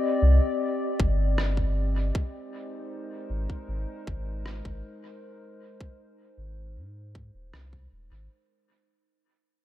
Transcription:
0.00 4.25 C4 medium
0.00 4.61 G4 medium
0.00 4.35 D5 medium
0.00 3.21 D#5 medium
0.22 0.39 C2 loud
1.00 2.11 G1 medium
1.00 kick medium
1.38 cross-stick medium
1.57 kick medium
2.15 8.31 G#3 medium
2.15 kick loud
2.29 8.30 C5 medium
2.41 8.30 D#4 medium
2.71 8.30 A#4 medium
3.30 3.47 G#1 loud
3.50 kick soft
3.68 3.86 G#1 medium
4.07 4.61 G#1 medium
4.07 kick medium
4.46 cross-stick medium
4.65 4.82 G#1 medium
4.65 kick medium
5.80 kick medium
6.37 6.78 G#1 medium
6.76 7.30 G#2 medium
7.15 kick medium
7.34 7.51 D#1 medium
7.53 7.87 C2 medium
7.53 cross-stick medium
7.73 kick medium
7.92 8.09 D#1 medium
8.11 8.28 G#1 medium

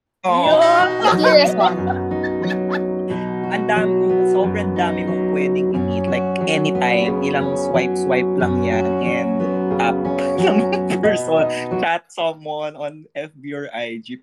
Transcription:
0.45 1.77 B2 soft
0.45 0.61 C#4 soft
0.61 2.10 D#4 soft
0.79 3.43 F#4 soft
1.12 2.43 F#3 soft
1.45 4.09 B3 soft
1.77 3.10 F#2 soft
2.11 3.06 D#4 soft
2.43 3.75 F#3 soft
3.10 4.42 B2 soft
3.10 4.75 D#4 soft
3.43 6.07 F#4 soft
3.75 5.07 F#3 soft
4.09 5.77 B3 soft
4.43 5.73 F#2 soft
4.76 5.71 D#4 soft
5.07 6.40 F#3 soft
5.74 8.39 F#2 soft
5.74 7.39 C#4 soft
6.07 8.71 F#4 soft
6.41 7.74 F#3 soft
6.75 8.43 B3 soft
7.07 7.73 C#3 soft
7.41 8.39 C#4 soft
7.74 9.05 F#3 soft
8.40 11.04 F#2 soft
8.40 10.03 C#4 soft
8.73 11.70 F#4 soft
9.05 10.37 F#3 soft
9.40 11.01 B3 soft
9.70 10.37 C#3 soft
10.05 11.04 C#4 soft
10.38 11.00 F#3 soft
11.03 11.84 B2 soft
11.03 11.84 B3 soft
11.03 11.35 D#5 soft
11.38 11.84 D#4 soft
11.38 11.84 D#5 medium
11.71 11.84 F#3 soft
11.71 11.84 F#4 soft

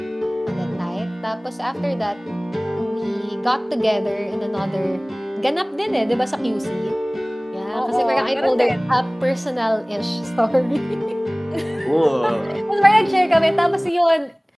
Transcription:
0.00 0.21 A3 medium
0.00 0.21 D4 medium
0.00 0.22 F#4 medium
0.00 0.20 A4 medium
0.21 0.47 D4 soft
0.21 0.47 F#4 medium
0.21 0.47 A4 medium
0.47 0.72 A#2 medium
0.47 0.72 D3 loud
0.47 0.73 F3 medium
0.47 0.72 A#3 loud
0.47 0.71 D4 loud
0.47 0.70 A#4 loud
0.71 0.96 F3 soft
0.71 0.97 A#3 medium
0.71 0.98 D4 medium
0.71 0.97 A#4 medium
0.97 1.75 F3 medium
0.97 1.76 A#3 medium
0.97 1.75 D4 medium
0.97 1.74 A#4 medium
1.75 1.99 F3 soft
1.75 2.00 A#3 medium
1.75 2.01 D4 medium
1.75 2.01 A#4 medium
2.00 2.26 F3 medium
2.00 2.27 A#3 medium
2.00 2.26 D4 medium
2.00 2.25 A#4 medium
2.26 2.53 F3 soft
2.26 2.53 A#3 medium
2.26 2.53 D4 soft
2.26 2.52 A#4 medium
2.52 2.78 G2 medium
2.52 2.78 D3 medium
2.52 2.79 G3 medium
2.52 2.78 A#3 medium
2.52 2.77 G4 medium
2.52 2.76 A4 loud
2.77 3.01 G3 soft
2.77 3.02 A#3 soft
2.77 3.03 G4 medium
2.77 3.03 A4 medium
3.02 3.82 G3 medium
3.02 3.81 A#3 medium
3.02 3.80 G4 medium
3.02 3.79 A4 medium
3.80 4.05 G3 soft
3.80 4.06 A#3 medium
3.80 4.07 G4 soft
3.80 4.06 A4 medium
4.06 4.32 G3 medium
4.06 4.32 A#3 medium
4.06 4.31 G4 medium
4.06 4.30 A4 medium
4.31 4.56 G3 soft
4.31 4.57 A#3 medium
4.31 4.57 G4 medium
4.31 4.58 A4 medium
4.56 4.83 C3 medium
4.56 4.83 D#3 medium
4.56 4.83 G3 medium
4.56 4.83 C4 medium
4.56 4.82 D4 medium
4.56 4.81 G4 loud
4.82 5.08 G3 medium
4.82 5.08 C4 medium
4.82 5.09 D4 medium
4.82 5.09 G4 medium
5.09 5.86 G3 medium
5.09 5.87 C4 medium
5.09 5.88 D4 medium
5.09 5.85 G4 medium
5.86 6.11 G3 medium
5.86 6.12 C4 soft
5.86 6.12 D4 medium
5.86 6.12 G4 medium
6.12 6.38 G3 medium
6.12 6.38 C4 medium
6.12 6.37 D4 medium
6.12 6.35 G4 medium
6.37 6.63 G3 soft
6.37 6.64 C4 medium
6.37 6.63 D4 medium
6.37 6.63 G4 medium
6.63 6.89 D3 medium
6.63 6.89 A3 medium
6.63 6.90 D4 medium
6.63 6.89 F#4 medium
6.63 6.88 A4 loud
6.89 7.14 D4 medium
6.89 7.14 F#4 medium
6.89 7.15 A4 medium
7.14 7.91 A3 medium
7.14 7.95 D4 medium
7.14 7.92 F#4 medium
7.14 7.91 A4 medium
7.92 8.17 D4 medium
7.92 8.18 F#4 medium
7.92 8.18 A4 medium
8.17 8.43 A3 medium
8.17 8.44 D4 medium
8.17 8.43 F#4 medium
8.17 8.41 A4 medium
8.42 8.69 D4 soft
8.42 8.70 F#4 medium
8.42 8.69 A4 medium
8.69 8.95 A#2 medium
8.69 8.95 D3 medium
8.69 8.95 F3 medium
8.69 8.95 A#3 medium
8.69 8.94 D4 loud
8.69 8.93 A#4 loud
8.94 9.19 F3 soft
8.94 9.21 A#3 medium
8.94 9.21 D4 medium
8.94 9.20 A#4 medium
9.20 9.98 F3 medium
9.20 9.99 A#3 medium
9.20 9.98 D4 medium
9.20 9.97 A#4 medium
9.97 10.21 F3 soft
9.97 10.22 A#3 soft
9.97 10.24 D4 medium
9.97 10.23 A#4 medium
10.23 10.49 F3 medium
10.23 10.49 A#3 medium
10.23 10.49 D4 medium
10.23 10.48 A#4 medium
10.49 10.75 F3 soft
10.49 10.74 A#3 soft
10.49 10.75 D4 medium
10.49 10.75 A#4 medium
10.74 11.00 G2 medium
10.74 11.01 D3 medium
10.74 11.01 G3 medium
10.74 11.01 A#3 medium
10.74 11.01 G4 medium
10.74 10.99 A4 medium
11.00 11.25 G3 soft
11.00 11.25 A#3 soft
11.00 11.26 G4 soft
11.00 11.26 A4 medium
11.25 11.77 G2 medium
11.25 12.29 D3 medium
11.25 11.78 G3 medium
11.25 11.77 A#3 medium
11.25 11.79 G4 medium
11.25 11.78 A4 medium
11.78 12.04 G3 medium
11.78 12.03 A#3 medium
11.78 12.02 G4 medium
11.78 12.01 A4 medium
12.03 12.28 G3 soft
12.03 12.29 A#3 soft
12.03 12.29 G4 medium
12.03 12.29 A4 medium
12.28 12.55 G2 medium
12.28 12.55 D3 medium
12.28 12.55 G3 medium
12.28 12.55 A#3 medium
12.28 12.55 G4 medium
12.28 12.54 A4 medium
12.55 12.81 G3 soft
12.55 12.82 A#3 soft
12.55 12.82 G4 soft
12.55 12.81 A4 medium
12.81 13.07 C3 medium
12.81 13.07 D#3 medium
12.81 13.07 G3 medium
12.81 13.08 C4 medium
12.81 13.06 D4 medium
12.81 13.05 G4 medium
13.07 13.33 G3 soft
13.07 13.33 C4 soft
13.07 13.33 D4 soft
13.07 13.33 G4 medium
13.33 13.85 C3 medium
13.33 13.85 D#3 medium
13.33 13.83 G3 medium
13.33 13.84 C4 medium
13.33 13.85 D4 medium
13.33 13.85 G4 medium
13.84 13.90 G3 medium
13.84 13.90 C4 medium
13.84 13.90 D4 medium
13.84 13.90 G4 medium

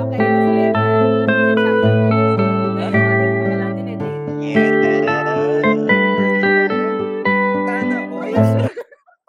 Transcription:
0.00 0.73 A2 medium
0.00 0.99 C4 soft
0.18 1.27 A3 medium
0.18 0.74 G4 medium
0.47 2.64 E4 soft
0.74 1.81 A2 medium
0.74 1.28 A4 medium
1.00 1.88 C4 soft
1.27 2.37 A3 medium
1.27 1.56 C5 medium
1.57 2.12 B4 medium
1.82 2.91 A2 medium
2.10 3.18 C#4 medium
2.10 2.38 A4 medium
2.37 3.44 G3 medium
2.37 2.94 A4 medium
2.64 4.06 G4 medium
2.93 4.06 A2 medium
2.93 3.70 G4 medium
3.19 4.06 C#4 medium
3.45 4.05 G3 medium
4.00 5.08 D3 medium
4.27 5.35 D4 medium
4.55 5.64 A3 medium
4.55 5.06 G4 medium
4.83 5.97 F4 medium
5.08 5.90 D3 medium
5.08 5.64 A4 medium
5.36 6.45 D4 medium
5.64 6.21 A3 medium
5.64 5.71 C5 medium
5.89 6.16 G3 medium
5.89 6.46 B4 medium
6.18 7.25 G3 medium
6.43 7.53 D4 medium
6.43 6.70 G4 medium
6.70 7.80 B3 medium
6.70 7.25 A4 medium
6.99 8.41 G4 medium
7.25 8.41 G3 medium
7.25 8.04 B4 medium
7.54 8.41 D4 medium
7.81 8.41 B3 medium
8.33 8.69 A2 medium
8.33 8.69 C4 medium
8.33 8.69 E4 medium
8.33 8.69 A4 medium
8.37 8.69 E5 medium
8.64 8.69 C4 soft

